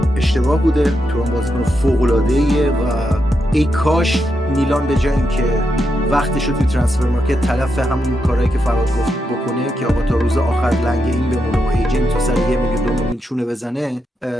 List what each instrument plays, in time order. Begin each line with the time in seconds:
0.03 808-style bass C2, ambient pad C3 G3 B3 E4 B4, kick, closed hi-hat
0.24 808-style bass C2, kick
0.44 closed hi-hat
0.85 snare, closed hi-hat
1.26 closed hi-hat
1.47 closed hi-hat
1.67 808-style bass A1, ambient pad G3 A3 A4, kick, closed hi-hat
1.88 808-style bass A1, kick
2.08 closed hi-hat
2.29 open hi-hat
2.49 snare, closed hi-hat
2.91 closed hi-hat
3.11 808-style bass A1, kick, closed hi-hat
3.32 808-style bass D1, ambient pad D3 F#3 F#4 A4, synth texture F#4 D5 A5, kick, closed hi-hat
3.52 808-style bass D2, kick
3.73 closed hi-hat
4.14 snare, closed hi-hat
4.55 closed hi-hat
4.76 closed hi-hat
4.96 808-style bass D1, kick, closed hi-hat
5.17 808-style bass D1, kick
5.37 closed hi-hat
5.78 snare, closed hi-hat
6.19 closed hi-hat
6.40 closed hi-hat
6.60 808-style bass C2, ambient pad B2 C3 G3 E4 G4, synth texture E4 C5 B5, kick, closed hi-hat
6.81 808-style bass C2, kick
7.01 closed hi-hat
7.43 snare, closed hi-hat
7.84 closed hi-hat
8.04 closed hi-hat
8.25 808-style bass A1, ambient pad A3 E4, synth texture G4 A5, kick, closed hi-hat
8.46 808-style bass A1, kick
8.66 closed hi-hat
8.87 open hi-hat
9.07 snare, closed hi-hat
9.48 closed hi-hat
9.69 closed hi-hat
9.89 808-style bass D1, ambient pad A2 D3 F#3 D4 F#4, clean electric guitar D4, synth texture F#4 D5 A5, kick, closed hi-hat
10.10 808-style bass D2, kick
10.20 cross-stick
10.30 clean electric guitar E4, closed hi-hat
10.51 clean electric guitar F#4
10.71 clean electric guitar E4, snare, closed hi-hat
11.13 closed hi-hat
11.33 closed hi-hat
11.54 808-style bass D1, clean electric guitar F#4, kick, closed hi-hat
11.74 808-style bass D1, kick
11.85 cross-stick
11.95 clean electric guitar A4, closed hi-hat
12.15 clean electric guitar B4
12.36 clean electric guitar C5, snare, closed hi-hat
12.77 closed hi-hat
12.88 cross-stick
12.98 closed hi-hat